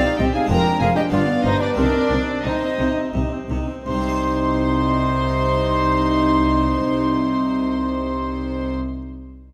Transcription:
Already playing: C3 C4 D#4 G4 D5 F5
0.04 D#4
0.18 C2 C3 C4 G4 D#5 G5
0.34 D#4 G#4 F5 G#5
0.45 G#3 D4 F4
0.49 F1 F2 F4 A#4 G5 A#5
0.65 D4
0.80 F1 F2 F4 G#4 F5 G#5
0.96 D4 G4 D#5 G5
1.09 G1 G2 B3 D4 F4 D5 F5
1.28 B3
1.44 G1 G2 D4 D#4 C5 D#5
1.60 B3 D4 B4 D5
1.74 C2 C3 C4 D4 D#4 A#4 D5
1.94 C4
2.10 C2 C3 D#4
2.28 C4
2.44 C2 C3 D#4 C5 D#5
2.62 C4
2.78 C2 C3 D#4
2.97 C4
3.14 C2 C3 D#4
3.32 C4
3.49 C2 C3 D#4
3.68 C4
3.86 C2 C3 D#4 C5 C6
3.93 G3
4.00 C4
4.07 D#4
4.14 C5

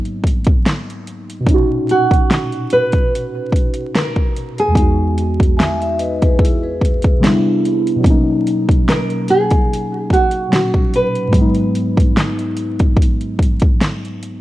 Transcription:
Already playing: G#2 F#3 A#3 B3 D#4
0.05 closed hi-hat
0.24 kick, closed hi-hat
0.44 kick, closed hi-hat
0.66 snare, closed hi-hat
0.90 closed hi-hat
1.07 closed hi-hat
1.30 closed hi-hat
1.40 A#2 B2
1.47 C#4 D#4, kick, closed hi-hat
1.54 F#4
1.89 F#4, closed hi-hat
2.11 kick, closed hi-hat
2.31 snare, closed hi-hat
2.52 closed hi-hat
2.70 B4, closed hi-hat
2.92 kick, closed hi-hat
3.15 closed hi-hat
3.52 kick, closed hi-hat
3.74 closed hi-hat
3.95 A#4, snare, closed hi-hat
4.16 kick
4.37 closed hi-hat
4.58 G#4, closed hi-hat
4.68 E2 G#3
4.75 B3 D#4, kick, closed hi-hat
4.82 F#4
5.18 closed hi-hat
5.40 kick, closed hi-hat
5.57 E5 G#5, snare
5.61 closed hi-hat
5.80 E5, closed hi-hat
5.99 B4 D#5, closed hi-hat
6.21 G#4 B4, kick, closed hi-hat
6.39 E4 G#4, kick
6.45 closed hi-hat
6.63 G#4 B4
6.81 kick, closed hi-hat
7.02 kick, closed hi-hat
7.19 C3 G3 B3
7.24 D4 E4, snare, closed hi-hat
7.65 closed hi-hat
7.87 closed hi-hat
7.96 B2 F#3
8.03 A#3 C#4, kick, closed hi-hat
8.10 D#4
8.47 closed hi-hat
8.69 kick, closed hi-hat
8.89 A#4, snare, closed hi-hat
9.10 closed hi-hat
9.28 G#4, closed hi-hat
9.51 kick, closed hi-hat
9.73 closed hi-hat
10.10 F#4, kick, closed hi-hat
10.31 closed hi-hat
10.48 A#2 B2 F#3
10.53 C#4 F#4, snare, closed hi-hat
10.74 kick
10.94 B4, closed hi-hat
11.15 closed hi-hat
11.28 G#2 F#3
11.33 G#3, kick, closed hi-hat
11.38 B3 D#4
11.55 closed hi-hat
11.75 closed hi-hat
11.97 kick, closed hi-hat
12.17 snare, closed hi-hat
12.39 closed hi-hat
12.57 closed hi-hat
12.79 kick, closed hi-hat
12.97 kick
13.02 closed hi-hat
13.21 closed hi-hat
13.39 kick, closed hi-hat
13.60 kick, closed hi-hat
13.81 snare, closed hi-hat
14.05 closed hi-hat
14.23 closed hi-hat

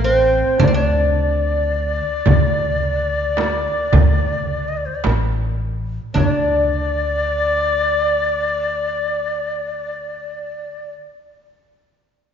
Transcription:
Already playing: A1
0.03 C4 C5
0.60 D2 D4 D5, frame drum, darbuka dum
0.68 C4
0.74 D4 D5
1.72 darbuka ka
2.26 D2, frame drum, darbuka dum
2.54 darbuka ka
2.83 darbuka ka
3.37 darbuka tek, frame drum
3.93 D2, frame drum, darbuka dum
4.21 darbuka ka
4.68 D#5
4.77 D5
4.86 C5
4.95 D5
5.04 A1, darbuka tek, frame drum
5.32 darbuka ka
6.14 D2 D4 C#5, frame drum, darbuka dum
6.28 D5

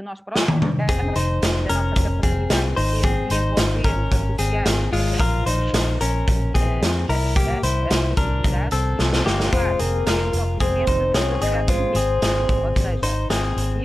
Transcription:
0.36 snare
0.48 high tom
0.62 mid tom
0.89 F1 C4 G#4, kick, closed hi-hat
1.16 F1 D#4 C5, closed hi-hat
1.42 F1, snare, closed hi-hat
1.69 F1 C#4 A#4, closed hi-hat
1.96 F1, kick, closed hi-hat
2.23 F1 C4 G#4, kick, closed hi-hat
2.50 C2, snare, closed hi-hat
2.76 G#1 D#4 C5, open hi-hat
3.03 C4 G#4, kick, closed hi-hat
3.30 G#1 D#4 C5, closed hi-hat
3.57 G#1, snare, closed hi-hat
3.84 G#1 C#4 A#4, kick, closed hi-hat
4.11 G#1, kick, closed hi-hat
4.38 G#1 C4 G#4, closed hi-hat
4.66 G#1, snare, closed hi-hat
4.92 G#1 G#3 F4, open hi-hat
5.19 A#1 F4 A#4, kick, closed hi-hat
5.46 A#1 D#4 C5, closed hi-hat
5.73 A#1, snare, closed hi-hat
6.01 A#1 C#4 A#4, closed hi-hat
6.28 A#1, kick, closed hi-hat
6.54 A#1 C4 G#4, kick, closed hi-hat
6.81 F2, snare, closed hi-hat
7.09 C2 E4 A#4, open hi-hat
7.36 A#3 G4, kick, closed hi-hat
7.63 C2 E4 C5, closed hi-hat
7.90 C2, snare, closed hi-hat
8.17 C2 D4 A#4, kick, closed hi-hat
8.44 C2, kick, closed hi-hat
8.71 C2 C4 A4, closed hi-hat
8.99 C2, snare
9.13 snare
9.26 G1 A#3 G4, snare
9.40 snare
9.52 F1 G#3 F4 C5, kick, closed hi-hat
9.79 F1 C4 G#4 A#4, closed hi-hat
10.07 F1 F4 A#4, snare, closed hi-hat
10.33 F1, closed hi-hat
10.60 F1 C4 G#4 C5, kick, closed hi-hat
10.87 F1 D#4 C5, kick, closed hi-hat
11.14 C2 C4 G#4 C#5, snare, closed hi-hat
11.41 G#1 C4 G#4 D#5, closed hi-hat
11.68 G#3 F4 C5, kick, closed hi-hat
11.95 G#1 C4 G#4, closed hi-hat
12.22 G#1 C4 G#4, snare, closed hi-hat
12.49 G#1, kick, closed hi-hat
12.76 G#1, kick, closed hi-hat
13.02 G#1 D#4 C5, closed hi-hat
13.30 G#1 C4 G#4, snare, closed hi-hat
13.56 G#1, closed hi-hat

